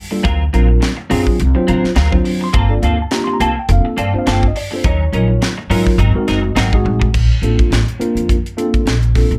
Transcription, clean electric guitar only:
0.11 muted clean electric guitar stroke
0.23 F#3 C4 F4 A#4
0.53 F#3 C4 F4 A#4
0.68 muted clean electric guitar stroke
0.80 muted clean electric guitar stroke
0.97 muted clean electric guitar stroke
1.10 F#3 C4 F4 A#4
1.26 muted clean electric guitar stroke
1.55 muted clean electric guitar stroke
1.67 F#3 C4 F4 A#4
1.84 muted clean electric guitar stroke
1.95 F#3 C4 F4 A#4
2.24 muted clean electric guitar stroke
2.41 muted clean electric guitar stroke
2.53 A#3 C4 F4 A4
2.83 A#3 C4 F4 A4
2.98 muted clean electric guitar stroke
3.11 muted clean electric guitar stroke
3.27 muted clean electric guitar stroke
3.40 A#3 C4 F4 A4
3.56 muted clean electric guitar stroke
3.85 muted clean electric guitar stroke
3.97 A#3 C4 F4 A4
4.14 muted clean electric guitar stroke
4.26 A#3 C4 F4 A4
4.55 muted clean electric guitar stroke
4.71 muted clean electric guitar stroke
4.85 F#3 C#4 D#4 A#4
5.13 F#3 C#4 D#4 A#4
5.28 muted clean electric guitar stroke
5.42 muted clean electric guitar stroke
5.58 muted clean electric guitar stroke
5.70 F#3 C#4 D#4 A#4
5.86 muted clean electric guitar stroke
5.99 F#3 C4 D#4 A#4
6.14 muted clean electric guitar stroke
6.28 F#3 C4 D#4 A#4
6.43 muted clean electric guitar stroke
6.55 F#3 C4 D#4 A#4
6.84 muted clean electric guitar stroke
7.00 muted clean electric guitar stroke

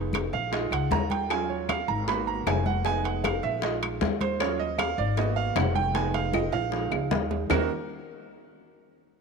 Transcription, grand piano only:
Already playing: G#3 B3 D#4
0.33 F5
0.52 G#3 D#4 F4 D#5
0.72 F#5
0.92 A#5
1.11 G5
1.30 F#3 C#4 F4 G#5
1.49 C#5
1.69 F5
1.88 A#5
2.07 A#3 B3 F#4 B5
2.27 A#5
2.47 G#5
2.66 F#5
2.84 G#3 B3 D#4 G#5
3.04 F#5
3.24 F5
3.43 E5
3.63 G#3 D#4 F4 D#5
4.21 C5
4.40 F#3 C#4 F4 C#5
4.60 D#5
4.78 F5
4.98 D5
5.17 A#3 B3 F#4 D#5
5.36 F5
5.56 F#5
5.75 G5
5.94 G#3 B3 D#4 G#5
6.14 F5
6.34 D#5
6.53 F5
6.71 F3 G#3 D#4
7.50 D#3 A#3 C#4 D#4 F#4 A#4

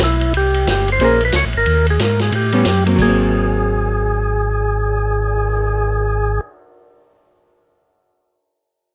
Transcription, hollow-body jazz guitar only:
1.01 A#3 C#4 G#4 C5
2.53 G3 B3 C#4
2.86 F#3 A#3 C4
2.96 F#3
3.02 A#3
3.08 C4

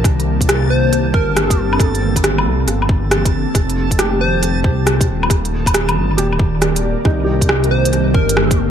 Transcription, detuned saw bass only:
0.04 C2
1.14 G1
1.58 G1
2.45 C2
2.67 G1
3.55 F1
4.64 C2
5.08 D#1
5.96 G1
6.18 D#1
7.05 C2
8.14 G1
8.59 G1

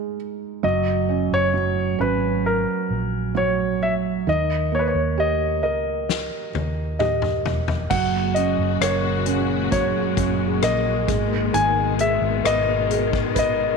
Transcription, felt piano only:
Already playing: G#3 D#4
0.63 F#3
1.09 C#4
1.54 F#3
1.99 C#4
3.35 F#3
4.27 D#3
4.72 A#3
5.18 G4
5.63 A#4
7.00 G4
7.91 F#3
8.36 C#4
8.82 A#4
9.26 C#4
9.71 F#3
10.17 C#4
10.62 A#4
11.07 G#3
11.53 D#3
11.99 G#4
12.44 B4
12.90 G#4
13.35 B4

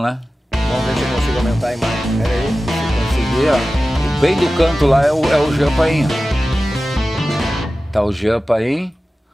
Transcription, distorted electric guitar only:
0.54 A2
0.96 C3
1.17 D3
1.40 A2
1.83 A2
2.04 A2
2.25 G2
2.46 A2
2.69 E3
2.90 A2
3.11 C3
3.54 A2
3.75 C3
3.97 D3
4.39 F3
4.60 G3
4.81 D3
5.24 D3
5.46 D3
5.67 C3
5.89 D3
6.10 A3
6.32 C3
6.53 G3
6.76 C4
6.98 A3
7.19 D4
7.39 A2 E3 A3

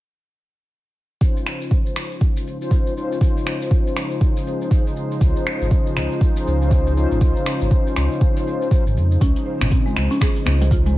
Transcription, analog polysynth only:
1.21 C#4 D#4 F4 C5
2.61 C#4 D#4 F4 C5
2.96 C#4 D#4 F4 C5
3.21 C#4 D#4 F4 C5
4.71 C#4 D#4 F4 C5
5.21 C#4 D#4 F4 C5
6.61 C#4 D#4 F4 C5
6.96 C#4 D#4 F4 C5
7.21 C#4 D#4 F4 C5
8.71 C#4 D#4 F4 C5

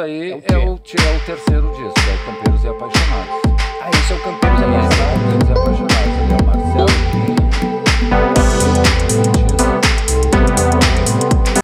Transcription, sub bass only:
4.42 A1
4.67 E2
5.16 A2
5.56 D2
5.65 A1
6.14 C2
6.39 A1
6.64 E2
7.13 A2
8.11 G1
8.36 A1
8.60 E2
9.10 A2
9.49 D2
9.59 A1
10.08 C2
10.33 A1
10.57 E2
11.06 A2

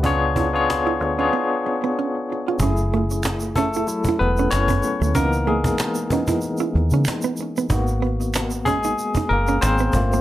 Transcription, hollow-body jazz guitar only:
0.05 C#4
0.37 E4
0.87 E4
1.02 muted hollow-body jazz guitar stroke
1.19 C#4
1.33 B3
1.66 muted hollow-body jazz guitar stroke
1.84 B3
1.99 C#4
2.32 muted hollow-body jazz guitar stroke
2.48 F4
2.63 C#4
2.94 A3
3.27 muted hollow-body jazz guitar stroke
3.58 C#4
3.77 E4
4.09 E4
4.22 muted hollow-body jazz guitar stroke
4.39 C#4
4.70 B3
4.85 muted hollow-body jazz guitar stroke
5.02 A3
5.16 C#4
5.47 A3
5.80 muted hollow-body jazz guitar stroke
6.13 C#4
6.29 E4
6.60 E4
6.76 muted hollow-body jazz guitar stroke
6.94 C#4
7.24 B3
7.41 muted hollow-body jazz guitar stroke
7.58 B3
7.72 D#4
8.02 B3
8.36 muted hollow-body jazz guitar stroke
8.67 C#4
8.85 D#4
9.17 D#4
9.30 muted hollow-body jazz guitar stroke
9.49 C#4
9.80 B3
9.96 muted hollow-body jazz guitar stroke
10.14 A#3

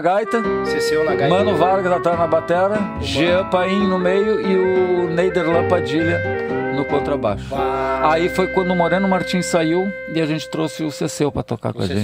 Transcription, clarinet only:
0.23 G4
0.66 A#4
1.08 A#4
1.50 A4
1.70 G4
1.93 F#4
2.03 G4
3.52 G4
3.58 F#4
4.01 A4
4.43 A4
4.55 A#4
4.64 C5
4.97 A#4
5.18 A4
5.30 C5
5.51 A#4
5.88 A#4
5.98 C5
6.34 A#4
6.47 B4
6.66 C5
7.54 C5

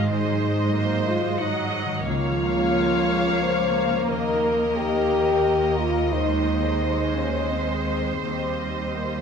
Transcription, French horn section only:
0.09 D#4
1.08 F4
1.41 D#4
2.07 F4
3.44 C5
4.09 A#4
4.76 G4
5.77 F4
6.12 D#4
7.14 C#4
7.49 C4
8.22 C4
8.95 A#3

